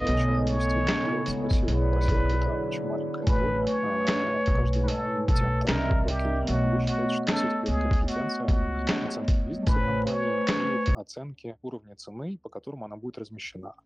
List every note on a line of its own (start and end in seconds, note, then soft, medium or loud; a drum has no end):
0.00 1.63 A3 medium
0.00 1.62 B3 medium
0.00 0.50 D#5 loud
0.06 0.84 B1 loud
0.06 1.66 C#3 medium
0.06 3.24 B3 medium
0.06 1.66 D#4 medium
0.06 1.63 A4 medium
0.06 1.65 C#5 medium
0.06 closed hi-hat medium
0.11 1.66 D#5 medium
0.11 1.67 G#5 medium
0.47 1.44 C#5 loud
0.47 closed hi-hat medium
0.87 finger snap medium
0.87 snare loud
0.87 closed hi-hat medium
0.89 finger snap medium
1.26 1.65 C#2 medium
1.26 closed hi-hat medium
1.51 kick medium
1.51 closed hi-hat medium
1.63 3.25 D3 medium
1.63 3.25 F#3 medium
1.63 3.22 E4 medium
1.63 3.25 E4 medium
1.68 2.43 B1 loud
1.68 3.25 G#4 medium
1.68 2.84 B4 medium
1.68 closed hi-hat medium
1.74 1.79 C#5 medium
1.80 3.31 D5 medium
2.08 kick medium
2.08 closed hi-hat medium
2.29 closed hi-hat soft
3.23 5.61 A3 medium
3.23 5.63 G#5 medium
3.23 closed hi-hat medium
3.27 3.64 A1 loud
3.27 3.65 B4 loud
3.27 5.65 B4 medium
3.27 kick loud
3.33 5.66 C#5 medium
3.67 4.78 C#5 loud
3.67 closed hi-hat medium
4.07 finger snap medium
4.07 snare loud
4.07 closed hi-hat medium
4.46 4.85 B1 medium
4.46 kick medium
4.46 closed hi-hat medium
4.73 closed hi-hat soft
4.83 4.89 B4 medium
4.87 5.27 A4 loud
4.87 closed hi-hat medium
5.28 5.65 B1 medium
5.28 5.69 A4 loud
5.28 kick medium
5.28 closed hi-hat medium
5.66 6.44 C2 medium
5.66 6.46 C4 medium
5.66 6.47 A#4 medium
5.66 6.09 A#4 medium
5.66 6.48 D5 soft
5.66 finger snap medium
5.66 snare loud
5.66 closed hi-hat medium
5.71 5.77 D#5 medium
5.77 6.52 E5 medium
5.91 kick medium
6.08 6.49 G4 medium
6.08 closed hi-hat medium
6.43 9.62 A3 medium
6.43 9.61 B3 medium
6.47 6.85 B1 medium
6.47 6.87 F#4 medium
6.47 9.64 C#5 medium
6.47 closed hi-hat medium
6.53 9.66 D#5 medium
6.87 7.24 F#4 medium
6.87 closed hi-hat medium
7.27 7.70 A4 medium
7.27 finger snap medium
7.27 snare loud
7.27 closed hi-hat medium
7.66 8.05 C#2 medium
7.66 8.10 G#4 medium
7.66 closed hi-hat medium
7.91 kick medium
7.91 closed hi-hat medium
8.08 8.48 F#4 medium
8.08 closed hi-hat medium
8.48 8.85 C#2 medium
8.48 9.24 F#4 medium
8.48 kick medium
8.48 closed hi-hat medium
8.87 finger snap medium
8.87 snare loud
8.87 closed hi-hat medium
8.89 finger snap medium
9.28 kick medium
9.28 closed hi-hat medium
9.63 10.95 A3 medium
9.63 10.95 G#5 medium
9.63 closed hi-hat medium
9.67 10.04 A1 loud
9.67 10.10 B4 loud
9.67 10.95 B4 medium
9.67 kick loud
9.74 9.78 C5 medium
9.80 10.95 C#5 medium
10.07 10.95 C#5 loud
10.07 closed hi-hat medium
10.47 finger snap medium
10.47 snare loud
10.47 closed hi-hat medium
10.49 finger snap medium
10.86 10.95 B1 medium
10.86 kick medium
10.86 closed hi-hat medium